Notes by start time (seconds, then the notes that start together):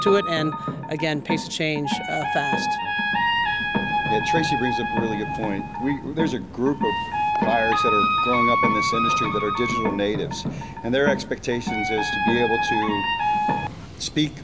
Already playing: D#6
0.06 taiko, taiko high, high woodblock
0.37 taiko mid
0.52 taiko high, high woodblock
0.68 taiko mid, taiko high
0.83 high woodblock
0.99 high woodblock
1.14 taiko high
1.29 taiko, taiko high, high woodblock
1.75 taiko high, high woodblock
1.85 G#5
1.91 F#5, taiko low-mid, taiko high, high woodblock
2.21 G#5, taiko low-mid, high woodblock
2.37 taiko high
2.51 taiko, taiko low-mid, taiko high, high woodblock
2.67 taiko low-mid
2.78 A#5, taiko low-mid
2.85 G#5
2.98 taiko high, high woodblock
3.13 A#5, taiko high
3.29 high woodblock
3.44 G#5, high woodblock
3.60 taiko high
3.74 taiko, taiko low-mid, taiko mid, taiko high, high woodblock
3.90 taiko low-mid, taiko mid
4.04 taiko low-mid, taiko mid, taiko high
4.21 taiko high, high woodblock
4.35 taiko low-mid, taiko mid, taiko high, high woodblock
4.67 high woodblock
4.82 taiko high
4.97 taiko, taiko low-mid, taiko mid, taiko high, high woodblock
5.12 taiko low-mid, taiko mid
5.28 taiko low-mid, taiko mid
5.43 taiko low-mid, taiko mid, taiko high, high woodblock
5.59 taiko high
5.74 high woodblock
5.89 high woodblock
6.05 taiko high
6.19 taiko, taiko low-mid, taiko high, high woodblock
6.50 taiko low-mid
6.65 taiko low-mid, taiko high, high woodblock
6.80 A#5, taiko low-mid, taiko high, high woodblock
7.11 G#5, high woodblock
7.27 taiko low-mid
7.42 G#5, taiko, taiko high, high woodblock
7.72 D#6, taiko low-mid
7.87 taiko high, high woodblock
8.02 taiko low-mid, taiko high
8.18 high woodblock
8.33 C#6, high woodblock
8.48 taiko high
8.63 taiko, taiko mid, taiko high, high woodblock
8.93 D#6, taiko mid
9.08 taiko mid, taiko high, high woodblock
9.24 C#6, taiko mid, taiko high, high woodblock
9.32 D#6
9.39 C#6
9.47 D#6
9.54 C#6, high woodblock
9.69 taiko mid, taiko high
9.85 taiko, taiko high, high woodblock
10.15 taiko mid
10.31 taiko high, high woodblock
10.45 taiko mid, taiko high
10.61 high woodblock
10.77 high woodblock
10.92 taiko high
11.06 taiko, taiko high, high woodblock
11.52 high woodblock
11.67 F#5, taiko low-mid, taiko high, high woodblock
11.97 G#5, taiko low-mid, high woodblock
12.13 taiko high
12.27 taiko, taiko low-mid, taiko high, high woodblock
12.43 taiko low-mid
12.58 taiko low-mid
12.73 taiko high, high woodblock
12.82 C#6
12.88 A#5, taiko high
13.04 high woodblock
13.19 G#5, high woodblock
13.34 taiko high
13.48 taiko, taiko low-mid, taiko mid, taiko high, high woodblock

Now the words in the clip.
to it, and again, pace of change uh, fast. Yeah, Tracy brings up a really good point. We there's a group of buyers that are growing up in this industry that are digital natives, and their expectations is to be able to speak,